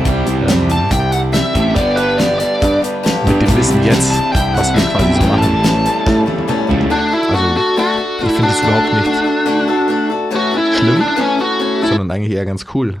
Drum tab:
HH |x-x-x-x-x-x-x-x-|x-x-x-x-x-x-x-x-|x-x-x-x-x-x-x-x-|x-x-x-x---------|
SD |----o-------o---|----o-------o---|---oo-------o---|----o---o-------|
T1 |----------------|----------------|----------------|----------oo----|
T2 |----------------|----------------|----------------|------------o---|
FT |----------------|----------------|----------------|--------------oo|
BD |o-------o-----o-|o-------o-----o-|o-------o-----o-|o-------o-------|

HH |----------------|----------------|----------------|
SD |----------------|----------------|----------------|
T1 |----------------|----------------|----------------|
T2 |----------------|----------------|----------------|
FT |----------------|----------------|----------------|
BD |----------------|----------------|----------------|